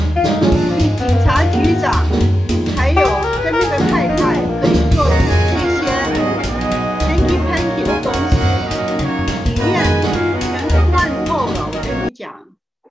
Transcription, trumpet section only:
5.07 F#4 C#5 D#5 A#5
5.25 F#4 C#5 D#5 G#5
5.53 D#4 A#4 C#5 F#5
5.62 C#4 F#4 A#4 F5
5.80 D#4 A#4 C#5 F#5
6.08 F#4 C#5 D#5 A#5
6.17 B3 F#4 G#4 D#5
6.36 C#4 F#4 A#4 F5
6.45 B3 F#4 G#4 D#5
7.21 B3 F#4 G#4 D#5
7.30 A#3 D#4 F#4 C#5
7.86 F4 A#4 C#5 G#5
8.04 D#4 A#4 C#5 F#5
8.34 D#4 A#4 C#5 F#5
8.62 C#4 F#4 A#4 D#5
8.74 C#4 F#4 A#4 D#5
9.02 A#3 D#4 F#4 C#5
9.58 F#4 B4 D#5 A#5
9.75 F#4 B4 D#5 G#5
10.02 D#4 G#4 B4 F#5
10.13 C#4 F#4 A#4 F5
10.32 D#4 G#4 B4 F#5
10.57 A5
10.62 F#4 B4 D#5 A#5
10.72 C#4 F#4 A#4 D#5
10.90 C#4 F#4 A#4 F5
11.01 C#4 F#4 A#4 D#5
11.74 C#4 F#4 A#4 D#5
11.85 A#3 D#4 F#4 C#5

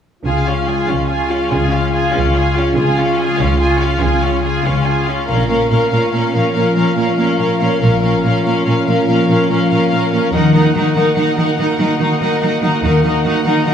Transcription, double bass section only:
0.26 C#2
0.89 C#2
1.52 C#2
2.14 C#2
2.76 C#2
3.39 C#2
4.02 C#2
4.65 C#2
5.29 A#1
7.82 A#1
10.33 D#2
12.83 D#2

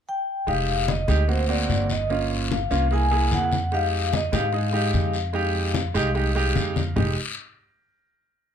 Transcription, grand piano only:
0.47 G#3 D#4 G4
1.08 G#3 D#4 G4
1.28 A#3 C4 F#4
1.48 A#3 C4 F#4
2.10 A#3 C#4 F4
2.71 A#3 C#4 F4
2.91 A#3 E4 G#4
3.11 A#3 E4 G#4
3.72 G#3 D#4 G4
4.32 G#3 D#4 G4
4.53 G#3 D#4 G#4
4.73 G#3 D#4 G4
5.33 G#3 D#4 G4
5.94 G#3 D#4 G4
6.15 G#3 D#4 G4
6.35 G#3 D#4 G4 D#5
6.56 F5
6.96 G#3 D#4 G4

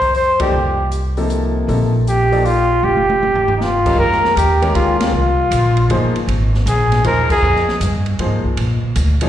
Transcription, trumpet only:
Already playing: C5
0.16 C5
0.41 G4
2.09 G4
2.46 F4
2.84 G4
3.57 D#4
3.63 F4
3.99 A#4
4.37 G4
4.75 F4
5.00 F4
6.69 G#4
7.06 A#4
7.32 G#4

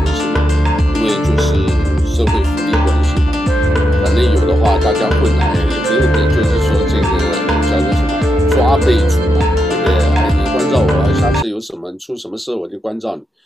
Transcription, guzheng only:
Already playing: D4 A4 C5
0.06 F4
0.20 D4
0.36 D4
0.49 C5
0.79 D4
0.95 D4
1.08 A4
1.54 D4
1.68 C5
2.27 D4
2.44 F4
2.57 C5
2.74 G4
2.87 D4
3.04 D4
3.17 D4
3.33 D4
3.46 A4
3.92 D4
4.06 C5
4.65 A4
4.81 F4
4.95 D4
5.11 D4
5.25 C5
5.54 D4
5.70 D4
5.84 A4
6.30 D4
6.43 C5
7.03 A4
7.19 F4
7.33 D4
7.49 D4
7.62 C5
7.92 D4
8.09 D4
8.22 A4
8.68 D4
8.81 C5
9.41 A4
9.57 F4
9.70 D4
9.86 D4
9.99 C5
10.29 D4
10.46 D4
10.59 A4
11.05 D4
11.18 C5

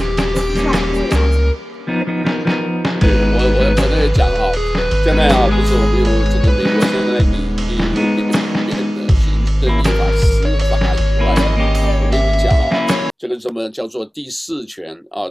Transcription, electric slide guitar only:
0.01 G4
0.20 G4
0.76 G4
1.15 A#4
3.04 B4
4.19 B4
4.57 G#4
4.78 B4
5.33 G4
5.52 G#4
6.07 C#5
6.47 B4
9.87 A#4
10.45 C#5
10.62 C#5
11.36 D#5
11.94 C#5
12.13 E5
12.90 C#5

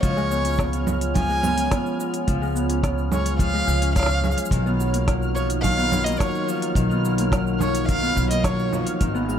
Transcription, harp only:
Already playing: A#3 C#4
0.02 F3
0.17 G#3
0.30 B3
0.44 C#4
0.58 B3
0.86 G#3
1.15 F3
1.29 G#3
1.43 B3
1.57 C#4
1.71 B3
1.99 G#3
2.27 F3
2.41 G#3
2.55 B3
2.69 C#4
2.83 B3
3.11 G#3
3.39 F3
3.54 G#3
3.67 G#3
3.82 C#4
3.96 F3
4.24 G#3
4.51 D#3
4.66 B3
4.80 F#3
4.94 A#3
5.08 F#3
5.35 F3
5.64 D#3
5.78 B3
5.91 F#3
6.05 A#3
6.20 F#3
6.48 F3
6.76 D#3
6.90 B3
7.05 F#3
7.19 A#3
7.33 F#3
7.61 F3
7.88 D#3
8.03 B3
8.16 F#3
8.30 A#3
8.44 F#3
8.72 F3
9.00 D#3
9.14 B3
9.28 G#3

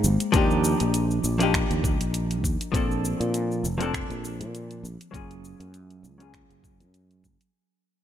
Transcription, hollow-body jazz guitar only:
Already playing: G#3 A#3 C4 D#4 G4
0.32 F3 A#3 D4 D#4
0.37 G4
1.38 F3 A#3 D4 D#4
1.43 G4
2.72 F3 A#3 C4 D4
2.76 A4
3.78 F3 A#3 C4 D4
3.82 A4
5.11 F#3 A#3 C#4 F4
5.16 G#4
6.18 F#3 A#3 C#4 F4
6.22 G#4

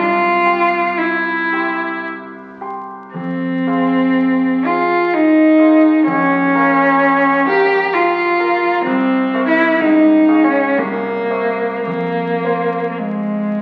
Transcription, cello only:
Already playing: F4
0.98 E4
3.14 C4
4.65 F4
5.14 D#4
6.08 C#4
7.48 G4
7.93 F4
8.84 C4
9.47 E4
9.80 D#4
10.44 C#4
10.78 A#3
11.84 A#3
12.91 A#3
12.98 G#3

